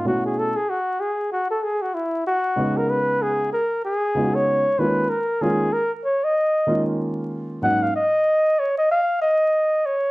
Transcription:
X:1
M:4/4
L:1/16
Q:"Swing 16ths" 1/4=95
K:Ebm
V:1 name="Flugelhorn"
^F A =A _A F2 A2 F =A _A F =E2 F2- | ^F B c2 A2 B2 A3 d3 c2 | B2 A2 B z d e4 z4 z | g f e4 d e f2 e4 d2 |]
V:2 name="Grand piano"
[=B,,=A,^C=E^F]2 z12 z2 | [D,A,CEG]6 z4 [D,A,CEFG]2 z2 [E,A,B,DF]2 | z2 [E,A,B,DF]2 z6 [E,A,B,DF]6 | [A,,G,B,DE]2 z12 z2 |]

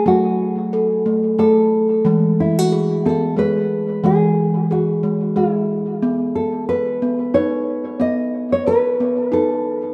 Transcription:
X:1
M:3/4
L:1/16
Q:"Swing 16ths" 1/4=91
K:E
V:1 name="Nylon-string guitar"
F8 A3 z | z2 E F3 A2 B4 | G4 F4 E3 z | z2 A2 B4 c4 |
d3 c B4 A3 z |]
V:2 name="Steel tongue drum"
A,4 A2 A,2 A4 | G,4 G2 B,2 G4 | G,4 G2 G,2 G4 | z4 B2 B,2 B4 |
z4 B2 B,2 B4 |]
V:3 name="Steel tongue drum" clef=bass
F,8 A,4 | E,8 G,4 | E,8 G,4 | B,8 D4 |
B,8 D4 |]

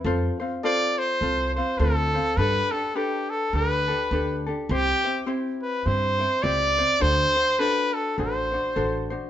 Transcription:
X:1
M:4/4
L:1/8
Q:"Swing" 1/4=103
K:C
V:1 name="Trumpet"
z2 d c2 c A2 | B A G A B3 z | G2 z B c2 d2 | c2 B A c3 z |]
V:2 name="Ukulele"
[CFAc] [CFc] [CFAc]2 [CFAc] [CFc] [CFAc] [CFc] | [DGAB] [DGA] [DGAB]2 [DGAB] [DGA] [DGAB] [DGA] | [CEGc] [CEc] [CEGc]2 [CEGc] [CEc] [CEGc] [CEc] | [D^FAc] [DFc] [DFAc]2 [DFAc] [DFc] [DFAc] [DFc] |]
V:3 name="Upright bass" clef=bass
F,, z3 C,,2 D,,2 | G,, z3 D,,2 D,,2 | C,, z3 G,,2 _D,,2 | D,, z3 A,,,2 A,,,2 |]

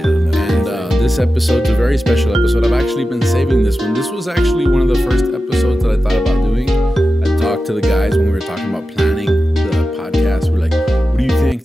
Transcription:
X:1
M:4/4
L:1/16
Q:"Swing 16ths" 1/4=104
K:Eb
V:1 name="Marimba"
G z2 B z2 B z3 c z3 B z | F z2 B z2 B z G3 z3 F z | F z2 _G z2 B z3 B z3 B z | G z2 B z2 B z G3 z3 G z |
G z2 B z2 B z3 c z3 B z |]
V:2 name="Synth pluck"
z2 [EF] [B,EG] z2 [B,EG] z3 [EG] [B,EG] z2 [B,EG] z | z2 [EF] [B,EF] z2 [B,EF] z3 [EF] [B,EF] z2 [B,EF] z | z2 [_D_G] [B,DG] z2 [B,DG] z3 [DG] [B,DG] z2 [B,DA] z | z2 [EG] [B,EG] z2 [B,EB] z3 [EG] [B,EG] z2 [B,EG] z |
z2 [EG] [B,EB] z2 [B,EG] z3 [EG] [B,EG] z2 [B,EG] z |]
V:3 name="808-style bass" clef=bass
E,,3 E,, z2 B,,,2 E,,3 B,,,3 D,,2 | B,,,4 z2 F,,2 B,,,2 z4 A,,, z | _G,,,3 G,,, z2 _D,,2 G,,,3 F,,,3 G,,,2 | E,,4 z2 B,,,2 E,,2 z4 D,, z |
E,,3 E,, z2 B,,,2 E,,3 B,,,3 D,,2 |]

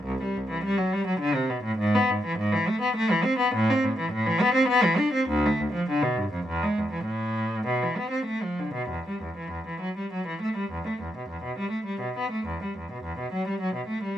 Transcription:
X:1
M:3/4
L:1/16
Q:1/4=102
K:Clyd
V:1 name="Cello" clef=bass
C,, G, C,, E, G, F, G, F, D, C, B,, A,, | [K:Ephr] ^G,, B, G,, E, G,, E, A, B, A, E, C B, | A,, C A,, E, A,, E, B, C B, E, D C | D,, A, D,, F, D, B,, G,, F,, E,, ^G, E,, E, |
A,,4 B,, E, B, C A, F, D, B,, | [K:Em] E,, G, E,, E, E,, E, F, G, F, E, A, G, | E,, A, E,, B,, E,, B,, G, A, G, B,, B, A, | E,, G, E,, B,, E,, B,, F, G, F, B,, A, G, |]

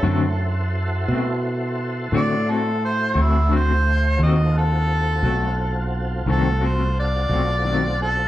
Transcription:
X:1
M:12/8
L:1/8
Q:3/8=58
K:D
V:1 name="Harmonica"
A2 z4 d A =c E c2 | ^d A4 z A ^B =d3 A |]
V:2 name="Tonewheel organ"
[EFA=c]12 | [^B,=F^FA]12 |]
V:3 name="Clean electric guitar"
[D,A,=CF] z2 [A,CF] z2 [D,A,CF] [A,CF] z [A,CF] [D,A,CF] z | [^D,A,^B,F] z2 [A,B,F] z2 [D,A,B,F] [A,B,F] z [A,B,F] [D,A,B,F] z |]
V:4 name="Fretless electric bass" clef=bass
F,,3 B,,3 A,,3 D,,3 | ^D,,3 B,,,3 ^B,,,3 =B,,,3 |]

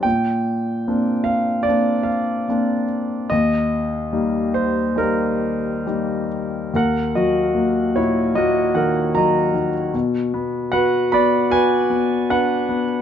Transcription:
X:1
M:4/4
L:1/16
Q:1/4=74
K:Eb
V:1 name="Grand piano"
g6 f2 d2 f4 z2 | e6 c2 B6 z2 | [K:Ebm] [Bg]2 [Ge]4 [_Fd]2 [Ge]2 [Bg]2 [eb]3 z | z4 [=B^f]2 [=d=b]2 [Ba]4 [Bf]3 z |]
V:2 name="Grand piano"
B,,4 [B,CD]4 [B,CD]4 [B,CD]4 | E,,4 [G,B,E]4 [G,B,E]4 [G,B,E]4 | [K:Ebm] E,,2 G,2 B,2 B,,2 B,2 E,2 G,2 E,2 | =B,,2 =B,2 ^F2 B,2 F2 B,2 =D2 B,2 |]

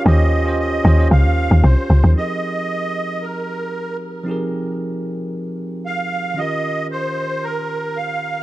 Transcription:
X:1
M:4/4
L:1/16
Q:1/4=114
K:Fm
V:1 name="Accordion"
e4 e4 f4 c4 | e8 B6 z2 | z12 f4 | e4 c4 B4 f4 |]
V:2 name="Tine electric piano"
[DFGc]2 z [DFGc]2 z [DFGc] [DFGc]6 z3 | [F,CEGAB]16 | [F,CEGAB]16 | [E,DFGB]16 |]
V:3 name="Log drum bass" clef=bass
E,,6 E,,2 D,, E,,2 E,, C,, z D,, E,, | z16 | z16 | z16 |]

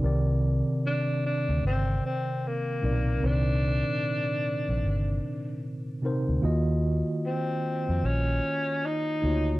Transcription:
X:1
M:4/4
L:1/16
Q:"Swing 16ths" 1/4=75
K:Eblyd
V:1 name="Tine electric piano"
[C,E,CBd]6 z8 [B,,CEBd]2 | [C,E,CBc]6 z8 [C,CEBc]2 | [E,B,F_Ge]6 z8 [B,EFG_d]2 |]
V:2 name="Tenor saxophone"
z4 D2 D2 C2 C2 B,4 | D12 z4 | z4 C4 _D4 E4 |]
V:3 name="Fingered electric bass" clef=bass
C,,3 z4 D,, G,,,2 z4 =B,,,2 | C,,3 z4 B,,, G,,,2 z4 z D,, | E,,3 z4 F,, B,,,2 z4 D,,2 |]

